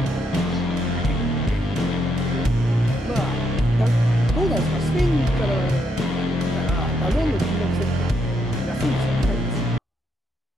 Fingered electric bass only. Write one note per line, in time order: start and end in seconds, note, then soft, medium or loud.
0.06 0.32 C1 medium
0.34 1.01 F1 loud
1.05 1.44 D#1 medium
1.47 1.74 G1 medium
1.76 2.42 F1 medium
2.45 2.85 A#1 medium
2.87 3.14 C1 medium
3.15 3.56 C1 medium
3.59 4.26 A#1 medium
4.29 4.96 D#1 medium
4.99 5.26 C1 medium
5.27 5.68 C1 medium
5.71 5.97 C1 medium
5.98 6.65 F1 medium
6.69 7.09 D#1 medium
7.12 7.38 G1 medium
7.40 8.07 F1 loud
8.10 8.50 A#1 medium
8.53 8.80 C1 medium
8.82 9.21 C1 medium
9.23 9.78 A#1 medium